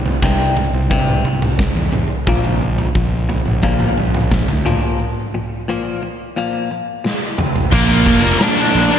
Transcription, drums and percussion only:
0.06 floor tom
0.23 kick, snare
0.57 floor tom
0.91 kick, floor tom
1.08 floor tom, mid tom
1.25 floor tom
1.42 floor tom, mid tom
1.59 kick, snare
1.77 floor tom
1.93 mid tom
2.27 kick, floor tom
2.44 floor tom
2.78 floor tom
2.95 kick
3.29 floor tom
3.46 mid tom
3.63 kick, floor tom
3.80 floor tom, mid tom
3.97 floor tom
4.14 floor tom, mid tom
4.31 kick, snare
4.48 floor tom
4.66 mid tom
7.06 snare
7.38 mid tom
7.56 floor tom
7.72 kick, crash
7.89 snare, closed hi-hat
8.06 kick, closed hi-hat
8.40 snare, closed hi-hat
8.58 closed hi-hat
8.74 closed hi-hat
8.91 closed hi-hat

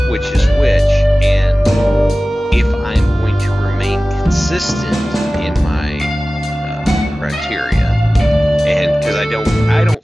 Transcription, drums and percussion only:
0.35 kick, closed hi-hat
0.79 closed hi-hat
1.22 closed hi-hat
1.65 snare, closed hi-hat
2.09 closed hi-hat
2.52 kick, closed hi-hat
2.96 kick, closed hi-hat
3.39 closed hi-hat
3.83 closed hi-hat
4.26 high tom
4.69 mid tom
4.92 snare
5.14 snare
5.34 floor tom
5.56 kick, closed hi-hat
5.99 closed hi-hat
6.43 closed hi-hat
6.86 snare, closed hi-hat
7.29 closed hi-hat
7.72 kick, closed hi-hat
8.15 kick, closed hi-hat
8.58 closed hi-hat
9.02 closed hi-hat
9.45 snare, closed hi-hat
9.88 closed hi-hat

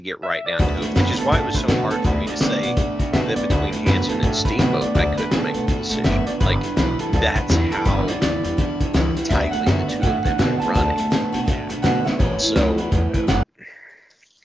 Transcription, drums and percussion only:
0.60 kick, closed hi-hat
0.82 closed hi-hat
0.96 snare, closed hi-hat
1.18 closed hi-hat
1.32 kick, closed hi-hat
1.55 kick, closed hi-hat
1.68 snare, closed hi-hat
1.91 closed hi-hat
2.05 kick, closed hi-hat
2.27 closed hi-hat
2.41 snare, closed hi-hat
2.63 closed hi-hat
2.77 kick, closed hi-hat
3.00 kick, closed hi-hat
3.14 snare, closed hi-hat
3.36 closed hi-hat
3.50 kick, closed hi-hat
3.73 closed hi-hat
3.87 snare, closed hi-hat
4.09 closed hi-hat
4.23 kick, closed hi-hat
4.45 kick, closed hi-hat
4.59 snare, closed hi-hat
4.81 closed hi-hat
4.95 kick, closed hi-hat
5.18 closed hi-hat
5.32 snare, closed hi-hat
5.54 closed hi-hat
5.68 kick, closed hi-hat
5.91 closed hi-hat
6.04 snare, closed hi-hat
6.27 closed hi-hat
6.41 kick, closed hi-hat
6.63 closed hi-hat
6.77 snare, closed hi-hat
6.99 closed hi-hat
7.13 kick, closed hi-hat
7.36 kick, closed hi-hat
7.50 snare, closed hi-hat
7.72 closed hi-hat
7.86 kick, closed hi-hat
8.08 closed hi-hat
8.22 snare, closed hi-hat
8.45 closed hi-hat
8.58 kick, closed hi-hat
8.81 kick, closed hi-hat
8.94 snare, closed hi-hat
9.17 closed hi-hat
9.31 kick, closed hi-hat
9.53 closed hi-hat
9.67 snare, closed hi-hat
9.89 closed hi-hat
10.03 kick, closed hi-hat
10.25 kick, closed hi-hat
10.39 snare, closed hi-hat
10.62 closed hi-hat
10.75 kick, closed hi-hat
10.98 closed hi-hat
11.12 snare, closed hi-hat
11.34 closed hi-hat
11.48 kick, closed hi-hat
11.70 closed hi-hat
11.84 snare, closed hi-hat
12.06 snare
12.20 kick, closed hi-hat
12.42 closed hi-hat
12.56 snare, closed hi-hat
12.78 closed hi-hat
12.92 kick, closed hi-hat
13.14 kick, closed hi-hat
13.28 snare, closed hi-hat

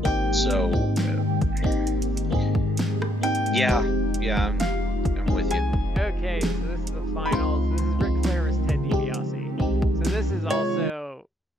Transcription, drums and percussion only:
0.05 kick, closed hi-hat
0.51 closed hi-hat
0.73 kick
0.96 snare, closed hi-hat
1.42 kick, closed hi-hat
1.57 closed hi-hat
1.64 kick
1.72 closed hi-hat
1.87 closed hi-hat
2.02 closed hi-hat
2.17 closed hi-hat
2.32 kick
2.55 kick
2.77 snare, closed hi-hat
3.02 cross-stick
3.23 closed hi-hat, open hi-hat
3.35 closed hi-hat
3.46 closed hi-hat
3.58 closed hi-hat
3.69 kick, closed hi-hat
4.14 closed hi-hat
4.37 kick
4.60 snare, closed hi-hat
5.05 kick, closed hi-hat
5.28 kick
5.51 closed hi-hat
5.73 kick
5.96 kick
6.41 snare, closed hi-hat
6.87 closed hi-hat
7.32 kick, closed hi-hat
7.78 closed hi-hat
8.01 kick
8.23 snare, closed hi-hat
8.69 kick, closed hi-hat
8.92 kick
9.14 closed hi-hat
9.60 kick
9.82 kick
10.05 snare, closed hi-hat
10.50 closed hi-hat

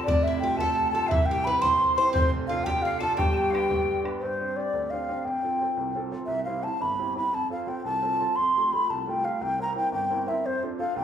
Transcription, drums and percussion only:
0.08 bodhran
0.26 bodhran
0.59 bodhran
0.78 bodhran
1.11 bodhran
1.30 bodhran
1.63 bodhran
1.83 bodhran
2.15 bodhran
2.35 bodhran
2.67 bodhran
2.86 bodhran
3.19 bodhran
3.55 bodhran
3.71 bodhran
3.89 bodhran
4.05 bodhran

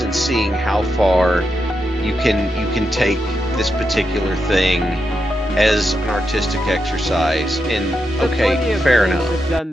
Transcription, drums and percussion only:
0.04 closed hi-hat
0.24 closed hi-hat
0.43 closed hi-hat
0.63 closed hi-hat
0.68 closed hi-hat
0.82 closed hi-hat
1.02 closed hi-hat
1.21 closed hi-hat
1.31 closed hi-hat
1.41 closed hi-hat
1.60 closed hi-hat
1.80 closed hi-hat
1.99 closed hi-hat
2.19 closed hi-hat
2.24 closed hi-hat
2.38 closed hi-hat
2.58 closed hi-hat
2.77 closed hi-hat
2.87 closed hi-hat
2.97 closed hi-hat
3.16 closed hi-hat
3.35 closed hi-hat
3.55 closed hi-hat
3.74 closed hi-hat
3.79 closed hi-hat
3.94 closed hi-hat
4.13 closed hi-hat
4.33 closed hi-hat
4.43 closed hi-hat
4.52 closed hi-hat
4.72 closed hi-hat
4.91 closed hi-hat
5.11 closed hi-hat
5.30 closed hi-hat
5.35 closed hi-hat
5.50 closed hi-hat
5.69 closed hi-hat
5.89 closed hi-hat
5.99 closed hi-hat
6.08 closed hi-hat
6.28 closed hi-hat
6.47 closed hi-hat
6.67 closed hi-hat
6.86 closed hi-hat
6.91 closed hi-hat
7.06 closed hi-hat
7.25 closed hi-hat
7.45 closed hi-hat
7.55 closed hi-hat
7.64 closed hi-hat
7.84 closed hi-hat
8.03 closed hi-hat
8.23 closed hi-hat
8.42 closed hi-hat
8.47 closed hi-hat
8.62 closed hi-hat
8.81 closed hi-hat
9.00 closed hi-hat
9.10 closed hi-hat
9.20 closed hi-hat
9.39 closed hi-hat

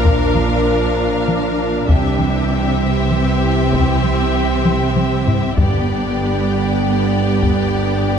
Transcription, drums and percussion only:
0.05 taiko
0.36 taiko mid
1.28 taiko mid
1.89 taiko
2.19 taiko mid
3.12 taiko mid
3.73 taiko
4.04 taiko mid
4.65 taiko mid
4.96 taiko mid
5.27 taiko low
5.57 taiko
7.42 taiko

